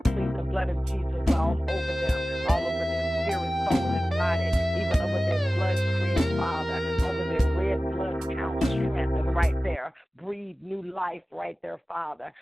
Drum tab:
HH |x-xx-xx-xx-x|x-xx-xx-xx-x|
SD |---o-----o-o|---o-o---o--|
BD |o----oo----o|o----oo----o|